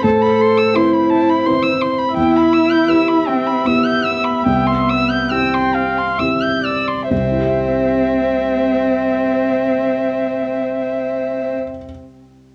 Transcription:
X:1
M:3/4
L:1/16
Q:1/4=69
K:C
V:1 name="Violin"
a b c' e' c' b a b c' e' c' b | g b e' g' e' b g b e' g' e' b | g c' e' g' e' c' g c' e' g' e' c' | e12- |
e12 |]
V:2 name="Viola"
c12 | e12- | e4 g2 f2 e2 d2 | c12- |
c12 |]
V:3 name="Felt piano"
A,,4 [CEB]4 [CEB]4 | E,,4 [EGB]4 [B,EG]4 | C,,4 [CEG]4 [CEG]4 | [C,,C,CEGe]12- |
[C,,C,CEGe]12 |]
V:4 name="Cello"
A4 E6 z2 | E6 C2 B,4 | B,4 C4 z4 | C12- |
C12 |]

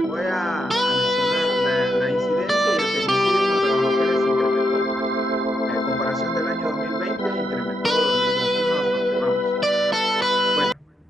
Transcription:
X:1
M:12/8
L:1/8
Q:3/8=67
K:Em
V:1 name="Overdriven electric guitar"
z2 B6 d A G2- | G4 z8 | z2 B6 d A B2 |]
V:2 name="Tonewheel organ"
[G,B,E]12 | [A,CEc]12 | [G,B,EB]12 |]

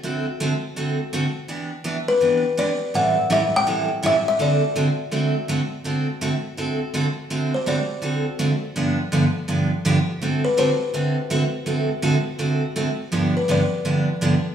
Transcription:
X:1
M:4/4
L:1/16
Q:"Swing" 1/4=165
K:Dmix
V:1 name="Kalimba"
z16 | z6 B4 z2 d4 | f4 e2 g6 e2 e2 | d16- |
d12 z4 | z2 c2 d2 z8 z2 | z16 | z2 B2 c2 z8 z2 |
z16 | z2 B2 d2 z8 z2 |]
V:2 name="Steel-string acoustic guitar"
[D,A,CFA]2 z2 [D,A,CFA] z3 [D,A,CFA]2 z2 [D,A,CFA] z3 | [E,B,DG]2 z2 [E,B,DG] z3 [E,B,DG]2 z2 [E,B,DG] z3 | [A,,E,G,^CEA]2 z2 [A,,E,G,CEA] z3 [A,,E,G,CEA]2 z2 [A,,E,G,CEA] z3 | [D,A,CFA]2 z2 [D,A,CFA] z3 [D,A,CFA]2 z2 [D,A,CFA] z3 |
[D,A,CFA]2 z2 [D,A,CFA] z3 [D,A,CFA]2 z2 [D,A,CFA] z3 | [D,A,CFA]2 z2 [D,A,CFA] z3 [D,A,CFA]2 z2 [D,A,CFA] z3 | [G,,D,=F,B,DG]2 z2 [G,,D,F,B,DG] z3 [G,,D,F,B,DG]2 z2 [G,,D,F,B,DG] z3 | [D,A,CFA]2 z2 [D,A,CFA] z3 [D,A,CFA]2 z2 [D,A,CFA] z3 |
[D,A,CFA]2 z2 [D,A,CFA] z3 [D,A,CFA]2 z2 [D,A,CFA] z3 | [G,,D,=F,B,DG]2 z2 [G,,D,F,B,DG] z3 [G,,D,F,B,DG]2 z2 [G,,D,F,B,DG] z3 |]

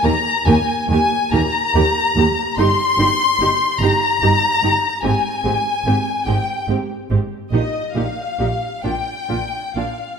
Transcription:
X:1
M:6/8
L:1/8
Q:3/8=48
K:Eb
V:1 name="Violin section"
b a a b3 | c'3 b3 | a3 g z2 | e f2 g2 f |]
V:2 name="Violin section"
b a a b3 | c'3 b3 | a3 g z2 | e f2 g2 f |]
V:3 name="Viola section"
[B,G] [B,G] [B,G] [B,G] [B,G] [B,G] | [EG] [EG] [EG] [EG] [EG] [EG] | [CG] [CG] [CG] [CG] [CG] [CG] | [EG] [EG] [EG] [DF] [DF] [DF] |]
V:4 name="Cello section" clef=bass
E,, E,, E,, E,, E,, E,, | G,, G,, G,, G,, G,, G,, | A,, A,, A,, A,, A,, A,, | B,, B,, B,, B,, B,, B,, |]
V:5 name="Double bass section" clef=bass
E,, E,, E,, E,, E,, E,, | G,,, G,,, G,,, G,,, G,,, G,,, | A,,, A,,, A,,, A,,, A,,, A,,, | B,,, B,,, B,,, B,,, B,,, B,,, |]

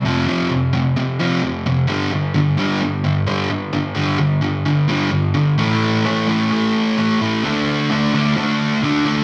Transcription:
X:1
M:4/4
L:1/8
Q:1/4=130
K:Am
V:1 name="Distorted electric guitar" clef=bass
[F,,C,F,] [F,,C,F,] [F,,C,] [F,,C,] [F,,C,] [F,,C,F,] [F,,C,] [F,,C,] | [G,,D,G,] [G,,D,] [G,,D,] [G,,D,G,] [G,,D,] [G,,D,] [G,,D,G,] [G,,D,] | [G,,D,] [G,,D,G,] [G,,D,] [G,,D,] [G,,D,] [G,,D,G,] [G,,D,] [G,,D,] | [A,,E,A,]2 [A,,E,A,] [A,,E,A,] [A,,E,A,]2 [A,,E,A,] [A,,E,A,] |
[D,A,D]2 [D,A,D] [D,A,D] [D,A,D]2 [D,A,D] [D,A,D] |]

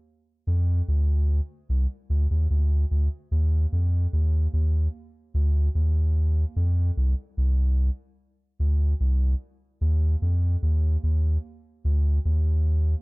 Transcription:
X:1
M:4/4
L:1/16
Q:1/4=74
K:Fdor
V:1 name="Sub bass" clef=bass
z2 F,,2 D,,3 z C,, z D,, E,, D,,2 D,, z | E,,2 F,,2 E,,2 E,,2 z2 D,,2 E,,4 | F,,2 C,, z C,,3 z3 D,,2 C,,2 z2 | E,,2 F,,2 E,,2 E,,2 z2 D,,2 E,,4 |]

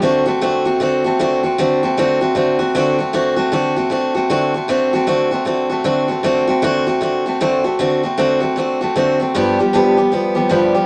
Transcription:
X:1
M:4/4
L:1/8
Q:"Swing" 1/4=155
K:Dmix
V:1 name="Steel-string acoustic guitar"
[D,A,CF] [A,CF] [D,A,CF] [A,CF] [D,A,CF] [A,CF] [D,A,CF] [A,CF] | [D,A,CF] [A,CF] [D,A,CF] [A,CF] [D,A,CF] [A,CF] [D,A,CF] [A,CF] | [D,A,CF] [A,CF] [D,A,CF] [A,CF] [D,A,CF] [A,CF] [D,A,CF] [A,CF] | [D,A,CF] [A,CF] [D,A,CF] [A,CF] [D,A,CF] [A,CF] [D,A,CF] [A,CF] |
[D,A,CF] [A,CF] [D,A,CF] [A,CF] [D,A,CF] [A,CF] [D,A,CF] [A,CF] | [D,A,CF] [A,CF] [D,A,CF] [A,CF] [D,A,CF] [A,CF] [D,A,CF] [A,CF] | [G,,D,=F,G,B,G] [F,G,B,G] [G,,D,F,G,B,G] [F,G,B,G] [F,G,B,G] [F,G,B,G] [G,,D,F,G,B,G] [F,G,B,G] |]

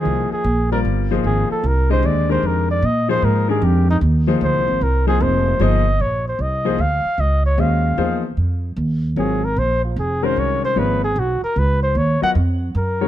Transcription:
X:1
M:3/4
L:1/8
Q:"Swing" 1/4=151
K:Fdor
V:1 name="Muted trumpet"
A A2 B z2 | A =A B c d c | B d e c B A | G E z2 c2 |
B A c2 e2 | [K:Bbm] d c e2 f2 | e d f3 z | z4 A B |
c F A c d c | _c A G B c =c | d g z2 B2 |]
V:2 name="Grand piano"
[F,B,EAc]2 z [G,CFBd]2 [F,B,EAc]- | [F,B,EAc]2 z [D,A,Gce]2 [E,A,DGB]- | [E,A,DGB]2 z [F,B,EAc]2 [E,A,DGB]- | [E,A,DGB]2 z [F,B,EAc]3 |
z [F,B,EAc]3 [F,B,EAc] z | [K:Bbm] z3 [F,B,EAc] z2 | z2 [A,DGce]2 [F,B,EAc] z | z4 [G,CFBd] z |
z3 [E,A,DGB]3 | [F,B,EAd] z4 z | z [G,_CFBe] z3 [E,A,DGd] |]
V:3 name="Upright bass" clef=bass
C,, z B,,,2 G,,,2 | A,,, z C,,2 E,,2 | F,,2 B,,2 A,,2 | F,,2 E,,2 (3D,, C,, A,,, |
C,,2 F,,,2 G,,,2 | [K:Bbm] B,,,2 C,,2 =D,, z | D,,2 E,,2 =E,,2 | F,,2 E,,2 A,,,2 |
B,,,2 F,,,2 C,,2 | A,,,2 _C,, z D,,2 | E,, z F,,2 G,,2 |]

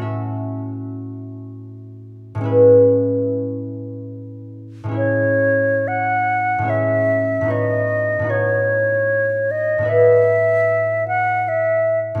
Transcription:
X:1
M:3/4
L:1/8
Q:1/4=75
K:A
V:1 name="Flute"
z6 | z6 | c2 f2 e2 | ^d2 c3 d |
e3 f e z |]
V:2 name="Harp"
[A,,A,CFe]6 | [A,,G,CEB]6 | [A,,G,CEc]4 [A,,G,CEc]2 | [A,,B,^DFc]2 [A,,B,DFc]4 |
[A,,B,EBc]6 |]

